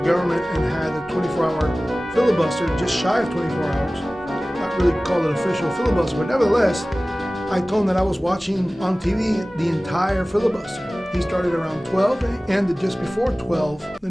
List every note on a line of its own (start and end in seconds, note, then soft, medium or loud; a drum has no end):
0.01 0.31 C#2 loud
0.01 0.12 A#3 medium
0.01 0.12 F#4 medium
0.01 0.18 F#4 medium
0.01 snare soft
0.07 0.23 A#4 loud
0.15 0.28 G4 medium
0.15 snare soft
0.21 0.32 B4 medium
0.28 0.40 A#3 medium
0.28 0.39 F#4 medium
0.28 0.59 A#4 medium
0.28 snare soft
0.33 0.59 C#5 medium
0.42 snare soft
0.54 0.85 F#1 medium
0.54 0.67 A#3 medium
0.54 0.65 F#4 medium
0.54 0.71 F#4 medium
0.54 0.72 A#4 loud
0.54 kick medium
0.68 0.85 G4 medium
0.68 0.85 B4 medium
0.68 snare soft
0.80 0.93 A#3 medium
0.80 0.91 F#4 medium
0.80 1.13 F#4 medium
0.80 1.12 A#4 medium
0.80 snare soft
1.07 1.38 C#2 loud
1.07 1.19 A#3 medium
1.07 1.18 F#4 medium
1.07 1.37 F#4 loud
1.07 snare soft
1.12 1.36 C#4 medium
1.22 snare soft
1.34 1.46 A#3 medium
1.34 1.66 C#4 medium
1.34 1.65 E4 medium
1.34 1.45 F#4 medium
1.34 snare soft
1.48 snare soft
1.60 1.91 B1 loud
1.60 1.71 B3 medium
1.60 1.73 D4 medium
1.60 1.76 F#4 loud
1.60 kick loud
1.64 1.77 D4 medium
1.74 1.88 A#4 medium
1.74 snare soft
1.80 1.90 F#4 medium
1.87 1.99 B3 medium
1.87 2.00 D4 medium
1.87 2.13 B4 loud
1.87 snare soft
1.91 2.15 G4 medium
2.14 2.44 F#2 medium
2.14 2.25 B3 medium
2.14 2.26 D4 medium
2.14 2.32 C#5 loud
2.14 snare soft
2.20 2.35 F#4 medium
2.27 2.41 D5 loud
2.27 snare soft
2.33 2.44 B4 medium
2.41 2.52 B3 medium
2.41 2.51 D4 medium
2.41 2.75 A#4 medium
2.41 2.69 C#5 loud
2.41 snare soft
2.55 snare soft
2.66 2.96 B1 medium
2.66 2.79 B3 medium
2.66 2.79 D4 medium
2.66 2.85 B4 loud
2.66 kick medium
2.74 2.89 F#4 medium
2.83 2.99 G4 medium
2.88 3.03 E4 medium
2.94 3.05 B3 medium
2.94 3.05 D4 medium
2.94 snare soft
2.98 3.25 D4 medium
2.98 3.22 F#4 loud
3.09 snare soft
3.19 3.44 E2 medium
3.19 3.31 B3 medium
3.19 3.31 D4 medium
3.19 3.51 A#4 medium
3.19 snare soft
3.27 3.55 F#4 medium
3.35 snare soft
3.46 3.71 F#2 medium
3.46 3.57 B3 soft
3.46 3.57 D4 medium
3.46 3.76 B4 loud
3.46 snare soft
3.54 3.82 G4 medium
3.61 snare soft
3.72 4.03 F#1 medium
3.72 3.83 A#3 medium
3.72 3.84 C#4 medium
3.72 3.89 F#4 loud
3.72 kick medium
3.80 3.95 C#4 medium
3.87 4.03 G4 medium
3.87 snare soft
3.93 4.05 E4 medium
3.99 4.11 A#3 medium
3.99 4.10 C#4 medium
3.99 4.28 F#4 medium
3.99 snare soft
4.03 4.31 D4 medium
4.24 4.55 C#2 medium
4.24 4.38 A#3 medium
4.24 4.36 C#4 medium
4.24 4.43 A#4 loud
4.24 snare soft
4.29 4.44 F#4 medium
4.41 4.57 G4 medium
4.41 4.56 B4 medium
4.41 snare soft
4.52 4.63 A#3 medium
4.52 4.63 C#4 medium
4.52 4.81 A#4 medium
4.52 4.79 C#5 loud
4.52 snare soft
4.69 snare soft
4.78 5.09 F#1 medium
4.78 4.90 A#3 medium
4.78 4.89 C#4 medium
4.78 4.93 B4 loud
4.78 kick medium
4.83 4.98 F#4 medium
4.92 5.06 C#5 medium
4.96 5.13 A#4 medium
5.04 5.16 A#3 medium
5.04 5.16 C#4 medium
5.04 5.34 D5 loud
5.09 5.36 B4 medium
5.09 snare soft
5.32 5.62 C#2 medium
5.32 5.43 A#3 medium
5.32 5.43 C#4 medium
5.32 5.63 A#4 medium
5.32 5.62 C#5 loud
5.32 snare soft
5.48 snare soft
5.58 5.69 A#3 medium
5.58 5.69 C#4 medium
5.58 5.90 F#4 medium
5.58 5.89 A#4 medium
5.58 snare soft
5.75 snare soft
5.85 6.15 B1 medium
5.85 5.97 B3 medium
5.85 5.96 D4 medium
5.85 6.01 D4 medium
5.85 6.01 F#4 loud
5.85 kick medium
6.01 snare soft
6.12 6.23 B3 medium
6.12 6.23 D4 medium
6.12 6.38 F#4 medium
6.12 snare soft
6.16 6.39 D4 medium
6.37 6.68 D#2 loud
6.37 6.50 B3 medium
6.37 6.48 D4 medium
6.37 6.56 A#4 medium
6.37 snare soft
6.44 6.58 F#4 medium
6.53 6.85 G4 medium
6.53 6.83 B4 medium
6.53 snare soft
6.64 6.76 B3 medium
6.64 6.74 D4 medium
6.64 snare soft
6.80 6.94 A#4 medium
6.80 6.93 C#5 medium
6.80 snare soft
6.90 7.07 E2 medium
6.90 7.01 G4 medium
6.90 kick medium
6.94 7.04 B3 medium
6.94 7.69 G4 medium
6.94 7.69 B4 loud
7.06 snare soft
7.16 7.43 G2 medium
7.16 7.29 B3 medium
7.16 7.27 G4 medium
7.16 snare soft
7.34 snare soft
7.43 7.70 F#2 medium
7.43 7.54 G4 medium
7.43 snare soft
7.48 7.58 B3 medium
7.71 7.96 E2 medium
7.71 7.83 B3 soft
7.71 7.81 G4 medium
7.71 snare soft
7.87 snare soft
7.97 8.27 E2 medium
7.97 kick medium
8.25 8.36 G3 medium
8.25 8.35 E4 soft
8.25 snare soft
8.51 8.80 C2 medium
8.51 snare soft
8.67 snare soft
8.76 8.88 G3 medium
8.76 8.87 E4 medium
8.76 9.05 E4 medium
8.80 snare soft
9.03 9.33 B1 medium
9.03 9.12 B4 medium
9.03 kick medium
9.11 9.20 A#4 medium
9.19 9.46 B4 medium
9.29 9.41 F#3 medium
9.29 9.40 D4 medium
9.29 snare soft
9.45 9.85 A#4 medium
9.57 9.86 F#2 medium
9.57 snare soft
9.71 snare soft
9.81 9.93 F#3 medium
9.81 9.92 D4 medium
9.81 10.09 B4 medium
10.09 10.40 F#1 medium
10.09 10.22 C#5 medium
10.09 kick medium
10.34 10.47 F#3 medium
10.34 10.45 A#3 medium
10.34 10.53 D5 medium
10.38 snare soft
10.52 10.66 E5 medium
10.63 10.92 C#2 medium
10.63 10.80 F#5 loud
10.63 snare soft
10.76 10.94 E5 medium
10.76 snare soft
10.87 11.00 F#3 medium
10.87 10.98 A#3 medium
10.87 snare soft
10.93 11.20 D5 loud
11.15 11.45 G1 loud
11.15 11.46 C#5 loud
11.15 kick medium
11.29 snare soft
11.42 11.53 G3 soft
11.42 11.52 B3 medium
11.42 11.58 B4 medium
11.42 snare soft
11.57 11.71 D5 medium
11.67 11.97 B1 medium
11.67 11.82 C#5 medium
11.67 snare soft
11.84 11.98 B4 medium
11.84 snare soft
11.95 12.06 G3 medium
11.95 12.06 B3 medium
11.95 12.10 A#4 medium
11.95 snare soft
12.09 12.24 G4 medium
12.09 snare soft
12.21 12.50 E1 medium
12.21 12.48 F#4 medium
12.21 kick medium
12.48 12.59 G3 medium
12.48 12.58 B3 medium
12.48 12.62 E4 medium
12.48 snare soft
12.61 12.74 F#4 medium
12.74 13.03 B1 medium
12.74 12.84 G4 medium
12.74 snare soft
12.83 12.92 F#4 medium
12.89 13.28 G4 medium
12.89 snare soft
12.99 13.12 G3 soft
12.99 13.10 B3 medium
12.99 snare soft
13.26 13.56 B1 medium
13.26 kick medium
13.51 13.62 F#3 medium
13.51 13.64 D4 medium
13.51 snare soft
13.79 13.98 G1 medium
13.79 13.97 E5 loud
13.79 snare soft
13.93 snare soft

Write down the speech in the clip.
government and had a 24 hour filibuster, just shy of 24 hours, not really called an official filibuster, but nevertheless, I told him that I was watching on TV the entire filibuster. He started around 12, and ended just before 12 the